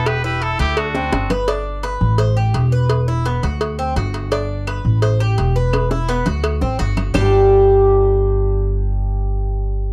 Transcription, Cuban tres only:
\new Staff \with { instrumentName = "Cuban tres" } { \time 4/4 \key g \major \tempo 4 = 169 b8 e'4 a4 c'4 b'8 | d'4 b'4 c''8 g'4 b'8~ | b'8 e'8 b8 fis'4 c'8 fis'4 | d'4 b'4 c''8 g'4 b'8~ |
b'8 e'8 b8 fis'4 c'8 fis'4 | <g d' g'>1~ | <g d' g'>1 | }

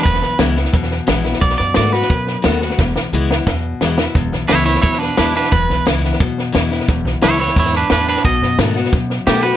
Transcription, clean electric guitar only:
\new Staff \with { instrumentName = "Clean electric guitar" } { \time 4/4 \key e \major \tempo 4 = 176 b'4 r2. | d''8 d''8 d''8 b'2~ b'8~ | b'8 r2. r8 | r4 <e' cis''>8 <e' cis''>8 <e' cis''>8 <d' b'>8 <d' b'>8 <d' b'>8 |
b'4 r2. | r4 <e' cis''>8 <e' cis''>8 <e' cis''>8 <d' b'>8 <d' b'>8 <d' b'>8 | dis''4 r2 g'8 b'8 | }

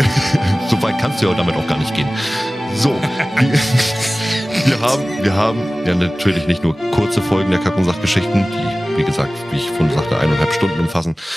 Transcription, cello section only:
\new Staff \with { instrumentName = "Cello section" } { \clef bass \time 6/8 \key d \major \tempo 4. = 55 b,4. a,4. | b,4. a,4. | d2~ d8 r8 | \key bes \major bes,4. a,4. |
bes,2. | }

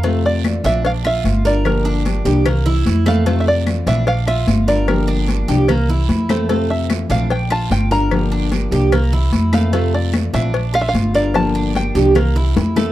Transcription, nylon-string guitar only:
\new Staff \with { instrumentName = "Nylon-string guitar" } { \time 4/4 \key f \major \tempo 4 = 148 <c a c' f'>4 <e a c' f'>8 <e a c' f'>8 r4. <g d' f'>8 | <d f bes d' g'>4 <f bes d' g'>8 <f bes d' g'>8 r4. <e bes c' e'>8 | <c a c' f'>4 <e a c' f'>8 <e a c' f'>8 r4. <g d' f'>8 | <d f bes d' g'>4 <f bes d' g'>8 <f bes d' g'>8 r4. <e bes c' e'>8 |
<c a c' f'>4 <e a c' f'>8 <e a c' f'>8 r4. <g d' f'>8 | <d f bes d' g'>4 <f bes d' g'>8 <f bes d' g'>8 r4. <e bes c' e'>8 | <c a c' f'>4 <e a c' f'>8 <e a c' f'>8 r4. <g d' f'>8 | <d f bes d' g'>4 <f bes g'>8 <f bes d' g'>8 r4. <e bes c' e'>8 | }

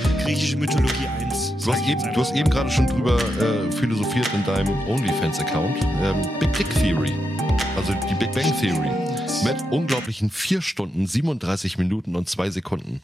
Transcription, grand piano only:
\new Staff \with { instrumentName = "Grand piano" } { \time 4/4 \key c \dorian \tempo 4 = 143 <ees' ees''>4 r8 <g' g''>4. <g' g''>4 | <g' g''>4 <bes bes'>4 <d' d''>8 <c' c''>4. | <d' d''>4 r8 <g' g''>4. <g' g''>4 | <g' g''>4 <d' d''>4. <ees' ees''>8 <d' d''>4 |
<ees' ees''>4 r8 <g' g''>4. <g' g''>4 | <g' g''>4 <bes bes'>4 <d' d''>8 <c' c''>4. | }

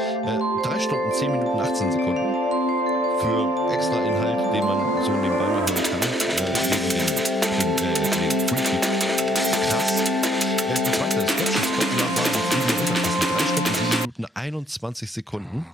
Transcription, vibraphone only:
\new Staff \with { instrumentName = "Vibraphone" } { \time 4/4 \key d \dorian \tempo 4 = 171 f''8 a''8 c'''8 c''8 a'8 c''8 d''8 f''8 | a''8 a'8 c''8 d''8 f''8 a''8 c'''8 c''8 | a'8 c''8 d''8 f''8 a''8 a'8 c''8 d''8 | f''8 a''8 c'''8 c''8 a'8 c''8 d''8 f''8 |
g'8 a'8 c''8 e''8 g''8 g'8 a'8 c''8 | e''8 g''8 a''8 a'8 g'8 a'8 r8 e''8 | g''8 g'8 a'8 c''8 e''8 g''8 a''8 a'8 | g'8 a'8 c''8 e''8 g''8 e''8 g'8 a'8 |
f''8 a''8 c'''8 c''8 f''8 a''8 c'''8 c''8 | f''8 a''8 c'''8 c''8 f''8 a''8 c'''8 c''8 | }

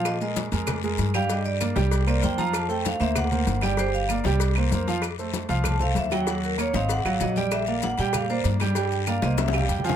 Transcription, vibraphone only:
\new Staff \with { instrumentName = "Vibraphone" } { \time 4/4 \key g \dorian \tempo 4 = 193 ees''8 ees''8 r2 r8 f''8 | ees''8 d''8 r4. d''8 g''8 bes''8 | a''8 g''8 f''8 e''8 ges''4. d''8 | c''8 f''8 r2. |
r2 a''8 f''8 e''8 g''8 | ges''8 bes'8 des''8 f''8 ges''8 f''8 ees''8 d''8 | e''8 f''8 ges''8 g''8 f''8 c''8 r4 | r8 g''8 f''8 ees''8 e''8 f''8 g''8 aes''8 | }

